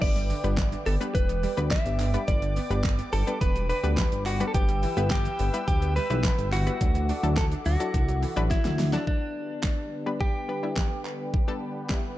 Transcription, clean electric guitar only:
0.02 D5
0.86 A4
1.15 B4
1.71 E5
2.28 D5
3.13 A4
3.41 B4
3.69 B4
4.26 F#4
4.48 A4
4.54 G4
5.11 G4
5.68 G4
5.96 B4
6.53 F#4
7.38 A4
7.66 F#4
8.51 E4
8.93 D4
9.07 D4
10.21 G4

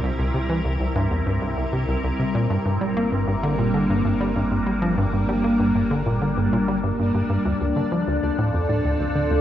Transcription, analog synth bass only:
0.03 C2
0.19 C2
0.34 C3
0.50 E3
0.65 C2
0.80 C2
0.96 G2
1.11 E2
1.27 G2
1.42 C2
1.57 C2
1.73 C3
1.88 C2
2.04 C2
2.19 C3
2.35 A#2
2.50 G2
2.65 G2
2.81 G3
2.97 A#3
3.12 G2
3.27 G2
3.43 D3
3.58 A#2
3.74 D3
3.90 G2
4.05 G2
4.20 G3
4.36 G2
4.51 G2
4.67 G3
4.82 F3
4.98 G2
5.13 G2
5.29 G3
5.44 A#3
5.60 G2
5.75 G2
5.91 D3
6.06 A#2
6.21 D3
6.37 G2
6.53 A#2
6.68 G3
6.83 G2
6.99 G2
7.14 G2
7.30 G2
7.45 D2
7.61 D2
7.76 D3
7.92 F3
8.07 D2
8.23 D2
8.38 A2
8.54 F2
8.69 A2
8.84 D2
9.00 D2
9.15 D3
9.31 D2

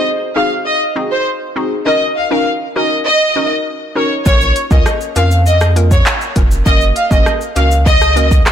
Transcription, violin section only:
0.36 F5
0.66 D#5
1.11 C5
1.86 D#5
2.16 F5
2.31 F5
2.76 D#5
3.06 D#5
3.96 C#5
4.26 C#5
4.71 D#5
5.16 F5
5.46 D#5
5.91 C#5
6.66 D#5
6.96 F5
7.11 D#5
7.56 F5
7.86 D#5

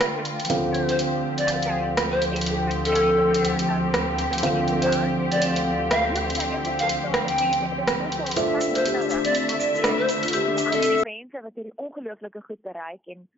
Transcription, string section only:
Already playing: D3 A3 F4
0.50 D2 F3 C4 G4
8.36 D3 A3 E5

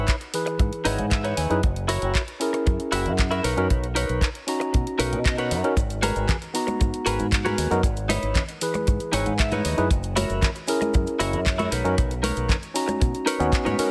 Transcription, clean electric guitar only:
Already playing: D#4 E4 B4 C#5
0.46 muted clean electric guitar stroke
0.59 muted clean electric guitar stroke
0.85 D#4 E4 B4 C#5 D#5
1.11 E5
1.24 D#4 E4 B4 C#5
1.37 G#5
1.88 E4 F#4 A#4 C#5
2.53 muted clean electric guitar stroke
2.66 muted clean electric guitar stroke
2.92 E4 F#4 A#4 E5
3.31 E4 F#4 A#4 E5
3.43 D#4 A#4 B4 C#5
3.95 D#4 A#4 B4 C#5
4.60 muted clean electric guitar stroke
4.73 muted clean electric guitar stroke
4.99 D#4 A#4 B4 C#5
5.25 D#5
5.38 D#4 A#4 B4 C#5 F#5
6.02 F#4 G#4 A#4 B4
6.67 muted clean electric guitar stroke
6.80 muted clean electric guitar stroke
7.06 F#4 G#4 A#4 B4
7.45 F#4 G#4 A#4 B4
8.09 D#4 E4 B4 C#5
8.74 muted clean electric guitar stroke
8.87 muted clean electric guitar stroke
9.13 D#4 E4 B4 C#5 G#5
9.39 E5
9.52 D#4 E4 B4 C#5
9.65 D#5
10.16 E4 F#4 A#4 C#5
10.81 muted clean electric guitar stroke
10.94 muted clean electric guitar stroke
11.20 E4 F#4 A#4 C#5
11.58 E4 F#4 A#4 C#5
11.71 D#4 A#4 B4 C#5
12.23 D#4 A#4 B4 C#5
12.88 muted clean electric guitar stroke
13.01 muted clean electric guitar stroke
13.26 D#4 A#4 B4 C#5
13.65 D#4 A#4 B4 C#5

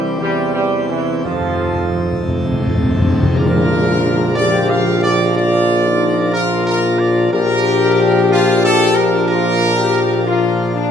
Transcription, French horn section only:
Already playing: E3
0.19 E3
0.54 E3
0.90 C3
1.25 C3
3.36 D4
4.36 G4
5.35 F4
5.85 D#4
6.34 F4
7.33 G4
9.29 F4
9.77 G4
10.27 F4
10.75 D4

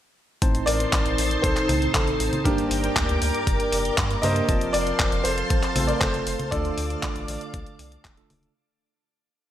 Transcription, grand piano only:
0.66 A#4 D5
1.42 A4 C5
1.93 D#4 A4
2.44 D4 G4
4.22 C5 D#5
4.73 A#4 D5
5.24 A4 C5
5.87 A#4 D5
6.00 A4 C5
6.51 A4 D5

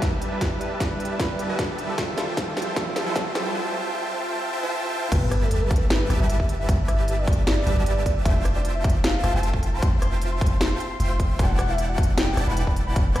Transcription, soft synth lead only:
5.12 B4
5.42 A4
5.61 B4
5.90 B4
6.20 E5
6.59 E5
6.88 E5
7.18 D5
8.26 E5
8.56 D5
8.75 E5
9.04 F5
9.34 A5
9.74 C6
10.02 C6
10.32 C6
11.39 F#5
11.69 E5
11.89 F#5
12.18 G5
12.48 B5
12.87 B5
13.16 B5

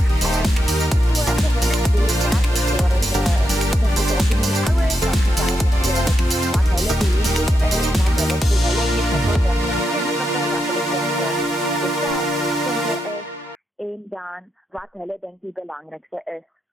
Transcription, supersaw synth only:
0.09 D#4 G4 D#5
0.21 D#4 G4 C5
0.56 D#4 G4 A#4
0.68 D#4 G4 A#4
1.27 D4 F4 A#4
1.62 D4 F4 A#4
1.97 D4 F4 D5
2.09 D4 F4 C5
2.44 D4 F4 C5
2.79 D4 G4 A#4
3.14 D4 G4 A#4
3.49 D4 G4 A#4
3.84 D4 G4 D5
3.96 D4 G4 C5
4.31 D4 G4 C5
4.67 C4 F4 A4
5.02 C4 F4 A4
5.37 C4 F4 A4
5.72 C4 F4 D5
5.84 C4 F4 C5
6.19 C4 F4 C5
6.54 D#4 A#4
6.89 D#4 G4 A#4
7.24 D#4 G4 A#4
7.60 D#4 G4 D#5
7.71 D#4 G4 C5
8.06 D#4 G4 A#4
8.18 D#4 G4 A#4
8.42 D4 F4 A#4

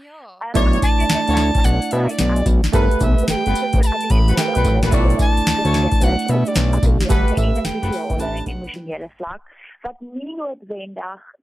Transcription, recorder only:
0.83 A5
1.65 F#5
1.92 E5
2.10 D5
3.02 E5
3.29 G5
3.83 A5 B5
4.11 B5
4.38 G5
5.21 A5
6.04 F#5
6.30 E5
6.48 D5
7.37 E5
7.65 G5
8.20 A5
8.47 F#5
8.75 G5

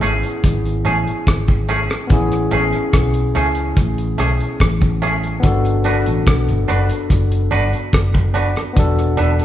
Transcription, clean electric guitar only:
0.01 A3 C#4 G#4
0.85 A3 C#4 G#4
1.48 muted clean electric guitar stroke
1.69 A3 C#4 G#4
2.51 A3 C#4 G#4
3.35 A3 C#4 G#4
4.18 A3 C#4 G#4
4.82 muted clean electric guitar stroke
5.02 A3 C#4 G#4
5.85 D4 F#4 B4
6.68 D4 F#4 B4
7.51 D4 F#4 B4
8.14 muted clean electric guitar stroke
8.34 D4 F#4 B4
9.17 D4 A4 B4

